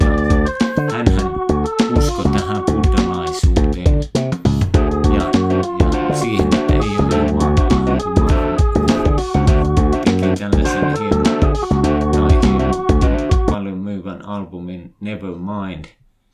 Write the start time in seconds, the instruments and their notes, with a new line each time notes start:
0.00 slap bass D2, tonewheel organ D5, kick, closed hi-hat
0.18 closed hi-hat
0.30 slap bass D2, kick, closed hi-hat
0.45 tonewheel organ C5, closed hi-hat
0.60 muted slap bass stroke, snare, closed hi-hat
0.77 slap bass D3, closed hi-hat
0.88 tonewheel organ A4, closed hi-hat
1.06 slap bass F#2, kick, closed hi-hat
1.18 tonewheel organ F#4, closed hi-hat
1.36 muted slap bass stroke
1.49 slap bass D2, closed hi-hat
1.64 tonewheel organ A4, closed hi-hat
1.79 snare, closed hi-hat
1.95 slap bass D3, kick, closed hi-hat
2.08 tonewheel organ F4, open hi-hat
2.25 slap bass C#2, tonewheel organ F#4, snare, closed hi-hat
2.38 closed hi-hat
2.55 closed hi-hat
2.67 slap bass D2, closed hi-hat
2.84 kick, closed hi-hat
2.97 snare, closed hi-hat
3.14 closed hi-hat
3.27 closed hi-hat
3.43 kick, closed hi-hat
3.56 slap bass D2, kick, closed hi-hat
3.73 closed hi-hat
3.85 slap bass D3, kick, closed hi-hat
4.02 closed hi-hat
4.15 slap bass C3, snare, closed hi-hat
4.32 closed hi-hat, high tom
4.45 slap bass C#2, mid tom, open hi-hat
4.61 closed hi-hat, floor tom
4.74 slap bass D2, clean electric guitar D4 F#4 C5 E5, tonewheel organ G#4, kick, closed hi-hat
4.91 muted clean electric guitar stroke, closed hi-hat
5.04 slap bass D2, tonewheel organ F#4, muted clean electric guitar stroke, kick, closed hi-hat
5.20 clean electric guitar D4 F#4 C5 E5, closed hi-hat
5.33 slap bass F#2, muted clean electric guitar stroke, snare, closed hi-hat
5.50 clean electric guitar D4 F#4 C5 E5, closed hi-hat
5.62 tonewheel organ F4, muted clean electric guitar stroke, closed hi-hat
5.80 slap bass D2, muted clean electric guitar stroke, kick, closed hi-hat
5.92 clean electric guitar D4 F#4 C5 F#5, muted slap bass stroke, closed hi-hat
6.09 slap bass D3
6.20 tonewheel organ F#4, muted clean electric guitar stroke, closed hi-hat
6.39 slap bass D2, muted clean electric guitar stroke, closed hi-hat
6.51 clean electric guitar D4 F#4 C5 E5, snare, closed hi-hat
6.69 slap bass D3, kick, closed hi-hat
6.80 tonewheel organ G#4, muted clean electric guitar stroke, open hi-hat
6.98 slap bass C#2, muted clean electric guitar stroke, snare, closed hi-hat
7.09 slap bass D2, clean electric guitar D4 F#4 C5 E5, tonewheel organ A4, closed hi-hat
7.28 closed hi-hat
7.39 slap bass D2, tonewheel organ F#4, muted clean electric guitar stroke, closed hi-hat
7.57 clean electric guitar D4 F#4 C5 E5, kick, closed hi-hat
7.70 slap bass C2, snare, closed hi-hat
7.87 clean electric guitar D4 F#4 C5 E5, closed hi-hat
7.99 tonewheel organ G#4, closed hi-hat
8.16 slap bass D2, muted clean electric guitar stroke, kick, closed hi-hat
8.27 clean electric guitar D4 F#4 C5, tonewheel organ A4, kick, closed hi-hat
8.31 clean electric guitar E5
8.57 tonewheel organ G#4, muted slap bass stroke, muted clean electric guitar stroke, kick, closed hi-hat
8.75 slap bass D2, muted clean electric guitar stroke, closed hi-hat
8.88 clean electric guitar D4 F#4 C5 E5, snare, closed hi-hat
9.05 slap bass D3, kick, closed hi-hat
9.17 tonewheel organ F#4, muted clean electric guitar stroke, open hi-hat
9.34 slap bass C#2, clean electric guitar D4 F#4 C5 F#5, snare, closed hi-hat
9.47 slap bass D2, clean electric guitar D4 F#4 C5 E5, kick, closed hi-hat
9.64 muted clean electric guitar stroke, closed hi-hat
9.77 slap bass D2, muted clean electric guitar stroke, kick, closed hi-hat
9.93 clean electric guitar D4 F#4 C5 E5, closed hi-hat
10.06 slap bass F#2, muted clean electric guitar stroke, snare, closed hi-hat
10.22 clean electric guitar D4 F#4 C5 E5, closed hi-hat
10.36 muted clean electric guitar stroke, closed hi-hat
10.52 slap bass D2, muted clean electric guitar stroke, kick, closed hi-hat
10.65 clean electric guitar D4 F#4 C5 F#5, tonewheel organ C5, muted slap bass stroke, closed hi-hat
10.82 slap bass D3
10.94 tonewheel organ A4, closed hi-hat
11.11 slap bass D2, muted clean electric guitar stroke, closed hi-hat
11.23 clean electric guitar D4 F#4 C5 E5, tonewheel organ A4, snare, closed hi-hat
11.42 slap bass D3, tonewheel organ G#4, kick, closed hi-hat
11.54 muted clean electric guitar stroke, open hi-hat
11.62 tonewheel organ F#4
11.70 slap bass C#2, muted clean electric guitar stroke, snare, closed hi-hat
11.83 slap bass D2, clean electric guitar D4 F#4 C5 E5, closed hi-hat
12.01 closed hi-hat
12.13 slap bass D2, muted clean electric guitar stroke, closed hi-hat
12.29 clean electric guitar D4 F#4 C5 E5, kick, closed hi-hat
12.42 slap bass C2, snare, closed hi-hat
12.59 clean electric guitar D4 F#4 C5 E5, closed hi-hat
12.73 muted clean electric guitar stroke, closed hi-hat
12.89 slap bass D2, muted clean electric guitar stroke, kick, closed hi-hat
13.01 clean electric guitar C#4 F4 B4 D#5, kick, closed hi-hat
13.13 clean electric guitar D4 F#4 C5 E5
13.19 closed hi-hat
13.29 tonewheel organ F#4, muted slap bass stroke, kick, closed hi-hat
13.48 slap bass D2, muted clean electric guitar stroke, closed hi-hat